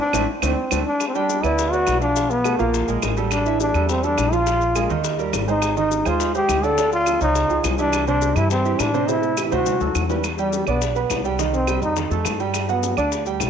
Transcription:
0.00 D4
0.13 A1 A3 C4 E4, low bongo, claves, maracas
0.42 D2 A3 C4 D4, low bongo, claves, maracas
0.71 D2 A3 C4 D4, low bongo, claves, maracas
0.86 D4
1.00 high bongo, claves, maracas
1.08 C4
1.15 G3 D4 G4 G5, high bongo, maracas
1.29 high bongo, maracas
1.43 D2 B3 E4 B4 D5, high bongo, claves, maracas
1.58 high bongo, maracas
1.72 B3 F#4 B4 D5, maracas
1.86 B1, high bongo, low bongo, claves, maracas
2.01 F3 D4 F4 F5, high bongo, maracas
2.16 F3 F4 F5, high bongo, maracas
2.30 B3, maracas
2.44 A3 A4 B4, high bongo, claves, maracas
2.59 A#1 F3 A#3 F4 F5, high bongo, maracas
2.74 high bongo, maracas
2.88 A#1 G#3 G#4 A#4, high bongo, maracas
3.02 A1, high bongo, low bongo, claves, maracas
3.17 G3 G4 A4, high bongo, maracas
3.31 D4, high bongo, claves, maracas
3.46 E3 E4 E5, high bongo, maracas
3.60 D4, high bongo, maracas
3.74 E2 G3 G4 A4, high bongo, claves, maracas
3.89 C4, high bongo, maracas
4.03 G3 D4 G4 A4, maracas
4.18 A#1, high bongo, low bongo, claves, maracas
4.32 F3 F4 F5, high bongo, maracas
4.47 F3 F4 F5, high bongo, maracas
4.61 maracas
4.75 G#3 G#4 A#4, high bongo, claves, maracas
4.90 D#2 D#3 D#4 D#5, high bongo, maracas
5.04 high bongo, maracas
5.19 G3 G4 A#4, high bongo, maracas
5.33 G#1, high bongo, low bongo, claves, maracas
5.48 G#3 D#4 G#4 C5, high bongo, maracas
5.62 high bongo, claves, maracas
5.77 D#3 D#4 D#5, high bongo, maracas
5.91 high bongo, maracas
6.05 D#2 G#3 F4 G#4 C5, high bongo, claves, maracas
6.20 high bongo, maracas
6.34 G#3 G4 G#4 C5, maracas
6.49 D2, high bongo, low bongo, claves, maracas
6.63 D3 D4 A4 D5, high bongo, maracas
6.77 D3 D4 D5, high bongo, maracas
6.92 F4, maracas
7.06 F3 F4 A4, high bongo, claves, maracas
7.21 C#2 C#3 C#4 D#4 C#5, high bongo, maracas
7.35 high bongo, maracas
7.50 C#2 F3 F4 G#4, high bongo, maracas
7.64 C2, high bongo, low bongo, claves, maracas
7.78 E3 D4 E4 G4, high bongo, maracas
7.93 high bongo, claves, maracas
8.07 C3 C4 D4 C5, high bongo, maracas
8.22 high bongo, maracas
8.36 G2 E3 E4 G4, high bongo, claves, maracas
8.51 C4, high bongo, maracas
8.65 E3 E4 G4, maracas
8.79 A2 D4, high bongo, low bongo, claves, maracas
8.94 C3 C4 C5, high bongo, maracas
9.08 C3 C4 E4 C5, high bongo, maracas
9.23 maracas
9.37 E3 E4 G4, high bongo, claves, maracas
9.46 E4
9.52 D2 C3 C4 F#4 C5, low bongo, maracas
9.66 low bongo, maracas
9.80 D2 F#3 F#4 A4, low bongo, maracas
9.95 E2, low bongo, claves, maracas
10.10 G3 G4 B4, low bongo, maracas
10.24 high bongo, claves, maracas
10.38 G3 G4 G5, high bongo, maracas
10.53 high bongo, maracas
10.67 B1 B3 D4 D5 D6, high bongo, claves, maracas
10.81 high bongo, maracas
10.96 B3 B4 B5, maracas
11.10 C2, high bongo, low bongo, claves, maracas
11.25 G3 G4 G5, high bongo, maracas
11.39 D#3 D#4 D#5, high bongo, maracas
11.54 C4, maracas
11.67 G3 G4 G5, high bongo, claves, maracas
11.82 F2 D#4, high bongo, maracas
11.96 D#3 D#4 D#5, high bongo, maracas
12.11 F2 A3 A4 A5, high bongo, maracas
12.25 G2, high bongo, low bongo, claves, maracas
12.40 G3 G4 G5, high bongo, maracas
12.54 high bongo, claves, maracas
12.69 F#3 B3 F#4 F#5, high bongo, maracas
12.83 high bongo, maracas
12.97 D2 D4 D5 D6, high bongo, claves, maracas
13.12 high bongo, maracas
13.26 G3 G4 G5, maracas
13.40 B1, high bongo, low bongo, claves, maracas

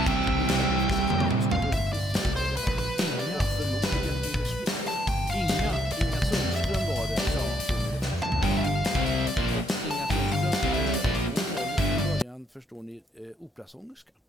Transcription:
Already playing: C3 E3 G3 C4 E4
0.06 C2 E5 G5, kick, crash
0.27 C2, kick
0.47 C2 C3 G3 C4, snare, crash
0.69 C2
0.90 C2, kick, snare
1.10 F2, high tom
1.20 high tom
1.31 C3, mid tom
1.51 F1 F5, floor tom
1.62 floor tom
1.72 G1 E5, kick, open hi-hat
1.93 G1 D5, open hi-hat
2.14 snare, open hi-hat
2.25 C2, kick
2.36 C5, open hi-hat
2.57 B4, muted picked electric bass stroke, open hi-hat
2.67 A#1, kick
2.78 B4, open hi-hat
2.98 snare, open hi-hat
3.19 D5, open hi-hat
3.40 G1 D5, kick, open hi-hat
3.62 G1, open hi-hat
3.82 B4, snare, open hi-hat
3.92 C2, kick
4.03 open hi-hat
4.23 muted picked electric bass stroke, open hi-hat
4.34 A#1, kick
4.45 open hi-hat
4.66 snare, open hi-hat
4.86 A5, open hi-hat
5.07 G1 G5, kick, open hi-hat
5.27 G1 F5, open hi-hat
5.48 snare, open hi-hat
5.59 C2, kick
5.70 E5, open hi-hat
5.91 D5, muted picked electric bass stroke, open hi-hat
6.01 A#1, kick
6.12 D5, open hi-hat
6.22 C2, kick
6.32 snare, open hi-hat
6.45 F2
6.53 E5, open hi-hat
6.64 C#2, kick
6.74 G1 E5, kick, open hi-hat
6.96 G1, open hi-hat
7.16 D5, snare, open hi-hat
7.27 C2, kick
7.39 open hi-hat
7.59 muted picked electric bass stroke, open hi-hat
7.69 A#1, kick
7.80 open hi-hat
7.92 C2
8.02 snare
8.12 F2
8.22 A5, mid tom
8.32 C#2, floor tom
8.42 G1 G2 D3 G3 G5, kick, open hi-hat
8.57 E5
8.63 G1 G2 D3 F5, open hi-hat
8.85 snare, open hi-hat
8.95 C2 C3 G3 C4, kick
9.05 E5, open hi-hat
9.27 D5, muted overdriven electric guitar stroke, muted picked electric bass stroke, open hi-hat
9.37 A#1 A#2 F3 A#3, kick
9.48 open hi-hat
9.69 snare, open hi-hat
9.91 A5, open hi-hat
10.10 G1 G2 D3 G3 G5, kick, open hi-hat
10.32 G1 G2 D3 F5, open hi-hat
10.52 snare, open hi-hat
10.62 C2 C3 G3 C4, kick
10.73 E5, open hi-hat
10.86 snare
10.94 D5, muted picked electric bass stroke, muted overdriven electric guitar stroke, open hi-hat
11.04 A#1 A#2 F3 A#3, kick
11.15 open hi-hat
11.36 snare, open hi-hat
11.57 F5, open hi-hat
11.78 G1 G2 D3 G3 E5, kick, open hi-hat
11.98 G1 G2 D3 D5, open hi-hat

